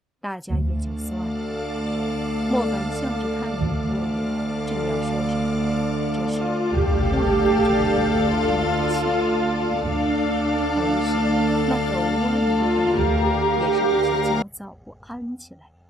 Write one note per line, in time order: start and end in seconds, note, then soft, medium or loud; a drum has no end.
0.49 3.57 D2 soft
0.49 1.24 D2 soft
0.49 3.58 A4 soft
0.49 3.59 D5 soft
0.49 3.58 F5 soft
3.61 4.35 D2 soft
3.61 6.49 D2 soft
3.61 6.69 A4 soft
3.61 6.69 D5 soft
3.61 6.69 F5 soft
6.35 6.71 F4 soft
6.73 7.47 D2 soft
6.73 9.81 D2 soft
6.73 8.29 G4 soft
6.73 9.81 A4 soft
6.73 9.81 D5 soft
6.73 9.81 F5 soft
6.73 impact soft
8.29 9.85 F4 soft
9.85 10.59 D2 soft
9.85 12.93 D2 soft
9.85 12.15 D4 soft
9.85 12.93 A4 soft
9.85 12.93 D5 soft
9.85 12.93 F5 soft
12.56 12.93 F4 soft
12.95 14.42 D2 soft
12.95 13.71 D2 soft
12.95 14.42 G4 soft
12.95 14.42 A#4 soft
12.95 14.42 D5 soft
12.95 14.42 F5 soft